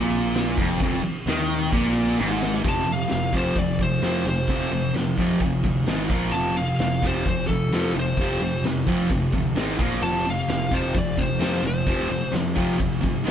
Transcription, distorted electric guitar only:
0.00 0.58 A#2 loud
0.58 0.80 F2 loud
0.83 1.02 F2 loud
1.04 muted distorted electric guitar stroke medium
1.27 1.72 D#3 loud
1.73 2.18 A#2 loud
2.18 2.63 G#2 loud
2.64 2.85 F2 medium
2.64 2.85 C3 medium
2.64 2.87 F3 medium
2.86 3.07 F2 medium
2.86 3.08 C3 medium
3.08 3.30 F2 medium
3.08 3.31 C3 medium
3.33 3.55 F2 medium
3.33 3.55 C3 medium
3.33 3.56 F3 medium
3.56 3.77 F2 medium
3.56 3.78 C3 medium
3.80 4.01 F2 medium
3.80 4.01 C3 medium
4.02 4.24 F2 medium
4.02 4.25 C3 medium
4.02 4.25 F3 medium
4.26 4.47 F2 medium
4.26 4.47 C3 medium
4.49 4.71 F2 medium
4.49 4.71 C3 loud
4.49 4.71 F3 loud
4.72 4.93 F2 medium
4.72 4.93 C3 medium
4.95 5.16 F2 medium
4.95 5.16 C3 medium
5.18 5.40 F2 medium
5.18 5.40 C3 medium
5.18 5.41 F3 loud
5.42 5.62 F2 medium
5.42 5.62 C3 medium
5.64 5.85 F2 medium
5.64 5.85 C3 medium
5.87 6.09 G#2 medium
5.87 6.09 D#3 medium
5.87 6.10 G#3 medium
6.10 6.32 A#2 medium
6.10 6.32 F3 medium
6.10 6.33 A#3 medium
6.34 6.55 F2 medium
6.34 6.56 C3 loud
6.34 6.56 F3 loud
6.57 6.78 F2 medium
6.57 6.78 C3 medium
6.80 7.01 F2 medium
6.80 7.01 C3 medium
7.03 7.24 F2 medium
7.03 7.25 C3 medium
7.03 7.25 F3 loud
7.26 7.47 F2 medium
7.26 7.47 C3 medium
7.49 7.70 F2 medium
7.49 7.70 C3 medium
7.73 7.94 F2 medium
7.73 7.94 C3 medium
7.73 7.95 F3 loud
7.96 8.16 F2 medium
7.96 8.17 C3 medium
8.20 8.41 F2 loud
8.20 8.41 C3 loud
8.20 8.41 F3 medium
8.44 8.63 F2 medium
8.44 8.63 C3 medium
8.66 8.86 F2 medium
8.66 8.86 C3 medium
8.87 9.09 F2 medium
8.87 9.09 C3 medium
8.87 9.10 F3 loud
9.11 9.32 F2 medium
9.11 9.32 C3 medium
9.33 9.55 F2 medium
9.33 9.55 C3 medium
9.55 9.78 G#2 medium
9.55 9.77 D#3 medium
9.55 9.78 G#3 loud
9.78 10.01 A#2 medium
9.78 10.01 F3 medium
9.78 10.02 A#3 medium
10.02 10.24 F2 medium
10.02 10.25 C3 medium
10.02 10.25 F3 medium
10.25 10.47 F2 medium
10.25 10.47 C3 medium
10.49 10.70 F2 medium
10.49 10.71 C3 medium
10.72 10.94 F2 loud
10.72 10.94 C3 medium
10.72 10.94 F3 loud
10.95 11.16 F2 medium
10.95 11.16 C3 medium
11.18 11.38 F2 medium
11.18 11.39 C3 medium
11.40 11.63 F2 medium
11.40 11.63 C3 medium
11.40 11.64 F3 loud
11.64 11.86 F2 medium
11.64 11.86 C3 medium
11.87 12.08 F2 loud
11.87 12.09 C3 loud
11.87 12.10 F3 loud
12.10 12.30 F2 medium
12.10 12.31 C3 medium
12.32 12.54 F2 medium
12.32 12.54 C3 medium
12.55 12.78 F2 medium
12.55 12.78 C3 loud
12.55 12.79 F3 loud
12.79 13.01 F2 medium
12.79 13.01 C3 medium
13.02 13.24 F2 medium
13.02 13.24 C3 medium
13.24 13.30 G#2 medium
13.24 13.30 D#3 loud
13.24 13.30 G#3 medium

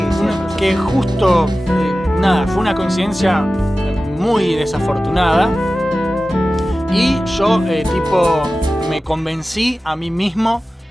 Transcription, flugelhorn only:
0.00 1.28 E4 medium
1.68 2.08 B4 loud
2.07 2.44 A4 medium
2.46 2.66 F#4 medium
2.64 3.02 E4 medium
3.03 4.14 D4 medium
4.79 5.20 G4 medium
5.19 5.57 A4 medium
5.56 5.76 B4 loud
5.75 5.95 C5 loud
5.94 6.15 B4 medium
6.13 6.31 C5 medium
6.34 6.74 A4 medium
6.72 7.67 E4 medium
7.87 8.22 B4 medium
8.25 8.61 A4 medium
8.66 8.99 G4 medium

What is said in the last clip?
una- que justo, eh, nada, fue una coincidencia eh, muy desafortunada. Y yo, eh, tipo, me convencí a mí mismo